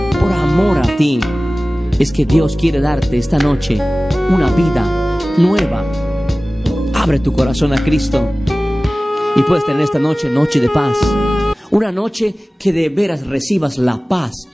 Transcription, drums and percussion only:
0.12 kick medium
0.12 closed hi-hat medium
0.49 closed hi-hat soft
0.84 kick medium
0.84 closed hi-hat medium
1.20 finger snap medium
1.20 closed hi-hat medium
1.57 closed hi-hat soft
1.93 kick medium
1.93 closed hi-hat medium
2.29 kick loud
2.29 closed hi-hat medium
2.67 closed hi-hat soft
3.02 kick medium
3.02 closed hi-hat medium
3.38 finger snap loud
3.38 closed hi-hat medium
3.75 closed hi-hat soft
4.11 kick medium
4.11 closed hi-hat medium
4.47 kick loud
4.47 closed hi-hat medium
4.85 closed hi-hat soft
5.20 closed hi-hat medium
5.57 finger snap loud
5.57 closed hi-hat soft
5.93 closed hi-hat soft
6.29 kick medium
6.29 closed hi-hat medium
6.66 kick medium
6.66 closed hi-hat medium
7.03 closed hi-hat soft
7.38 kick medium
7.38 closed hi-hat medium
7.75 finger snap loud
7.75 closed hi-hat medium
8.12 closed hi-hat soft
8.47 kick medium
8.47 closed hi-hat medium
8.84 kick medium
8.84 crash medium
11.02 kick loud
11.02 closed hi-hat medium
11.40 closed hi-hat soft

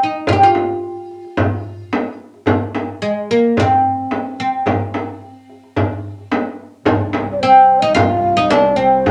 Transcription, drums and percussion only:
0.01 darbuka ka soft
0.14 darbuka ka soft
0.27 frame drum medium
0.27 darbuka dum medium
0.55 darbuka tek medium
0.55 frame drum medium
0.69 darbuka ka soft
0.83 darbuka ka soft
1.11 darbuka ka soft
1.25 darbuka ka soft
1.37 frame drum medium
1.37 darbuka dum medium
1.65 darbuka ka soft
1.93 darbuka tek medium
1.93 frame drum medium
2.20 darbuka ka soft
2.34 darbuka ka soft
2.46 darbuka dum medium
2.46 frame drum medium
2.75 darbuka tek medium
2.75 frame drum medium
2.89 darbuka ka soft
3.02 darbuka ka soft
3.30 darbuka ka soft
3.44 darbuka ka soft
3.57 darbuka dum medium
3.57 frame drum medium
3.85 darbuka ka soft
4.11 darbuka tek medium
4.11 frame drum medium
4.39 darbuka ka soft
4.53 darbuka ka soft
4.66 darbuka dum medium
4.66 frame drum medium
4.94 darbuka tek medium
4.94 frame drum medium
5.08 darbuka ka soft
5.22 darbuka ka soft
5.50 darbuka ka soft
5.63 darbuka ka soft
5.76 darbuka dum medium
5.76 frame drum medium
6.04 darbuka ka soft
6.18 darbuka ka soft
6.32 darbuka tek medium
6.32 frame drum medium
6.59 darbuka ka soft
6.86 darbuka dum medium
6.86 frame drum medium
7.13 darbuka tek medium
7.13 frame drum medium
7.29 darbuka ka soft
7.69 darbuka ka soft
7.84 darbuka ka soft
7.96 frame drum medium
7.96 darbuka dum medium
8.39 darbuka ka soft
8.51 darbuka tek medium
8.51 frame drum medium
8.93 darbuka ka soft
9.06 darbuka dum medium
9.06 frame drum medium

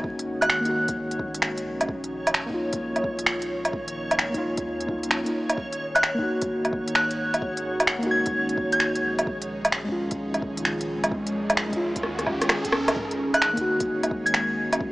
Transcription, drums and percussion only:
0.04 kick loud
0.19 closed hi-hat soft
0.42 closed hi-hat medium
0.42 low woodblock medium
0.50 finger snap loud
0.65 closed hi-hat soft
0.88 kick loud
0.88 closed hi-hat medium
1.11 closed hi-hat soft
1.19 kick loud
1.35 closed hi-hat medium
1.42 finger snap loud
1.58 closed hi-hat soft
1.81 closed hi-hat medium
1.81 low woodblock soft
1.89 kick loud
2.04 closed hi-hat soft
2.27 closed hi-hat medium
2.27 low woodblock medium
2.34 finger snap loud
2.50 kick medium
2.73 kick loud
2.73 closed hi-hat medium
2.96 closed hi-hat soft
2.96 low woodblock soft
3.04 kick loud
3.19 closed hi-hat medium
3.26 finger snap loud
3.42 closed hi-hat soft
3.65 closed hi-hat medium
3.65 low woodblock soft
3.73 kick loud
3.88 closed hi-hat soft
4.11 closed hi-hat medium
4.11 low woodblock medium
4.19 finger snap loud
4.34 kick medium
4.34 closed hi-hat soft
4.57 kick loud
4.57 closed hi-hat medium
4.81 closed hi-hat soft
4.89 kick loud
5.03 closed hi-hat medium
5.11 finger snap loud
5.26 closed hi-hat soft
5.50 closed hi-hat medium
5.50 low woodblock soft
5.58 kick loud
5.73 closed hi-hat soft
5.96 closed hi-hat medium
5.96 low woodblock medium
6.03 finger snap loud
6.19 kick medium
6.42 kick loud
6.42 closed hi-hat medium
6.65 closed hi-hat soft
6.65 low woodblock soft
6.73 kick loud
6.88 closed hi-hat soft
6.95 finger snap loud
7.11 closed hi-hat soft
7.34 closed hi-hat soft
7.34 low woodblock soft
7.42 kick loud
7.57 closed hi-hat soft
7.80 closed hi-hat medium
7.80 low woodblock medium
7.87 finger snap medium
8.03 closed hi-hat soft
8.26 kick medium
8.26 closed hi-hat medium
8.49 closed hi-hat soft
8.58 kick medium
8.72 closed hi-hat soft
8.80 finger snap loud
8.95 closed hi-hat soft
9.19 closed hi-hat soft
9.19 low woodblock soft
9.27 kick loud
9.42 closed hi-hat soft
9.65 closed hi-hat medium
9.65 low woodblock medium
9.72 finger snap loud
9.89 kick medium
10.11 kick medium
10.11 closed hi-hat medium
10.34 closed hi-hat soft
10.34 low woodblock soft
10.42 kick medium
10.57 closed hi-hat medium
10.65 finger snap loud
10.81 closed hi-hat soft
11.04 closed hi-hat medium
11.04 low woodblock medium
11.12 kick loud
11.27 closed hi-hat soft
11.50 closed hi-hat medium
11.50 low woodblock medium
11.57 finger snap loud
11.73 kick medium
11.73 closed hi-hat soft
11.96 kick loud
11.96 closed hi-hat medium
12.03 cross-stick medium
12.19 cross-stick medium
12.19 closed hi-hat soft
12.27 kick loud
12.27 low woodblock soft
12.42 cross-stick medium
12.42 closed hi-hat medium
12.49 finger snap loud
12.49 cross-stick medium
12.65 kick medium
12.65 closed hi-hat soft
12.72 cross-stick loud
12.88 cross-stick medium
12.88 closed hi-hat medium
12.88 low woodblock medium
12.96 kick loud
13.11 closed hi-hat soft
13.34 closed hi-hat medium
13.34 low woodblock medium
13.42 finger snap loud
13.57 kick medium
13.57 closed hi-hat soft
13.80 kick loud
13.80 closed hi-hat medium
14.03 closed hi-hat soft
14.03 low woodblock soft
14.11 kick loud
14.27 closed hi-hat medium
14.34 finger snap loud
14.73 closed hi-hat medium
14.73 low woodblock medium
14.81 kick loud

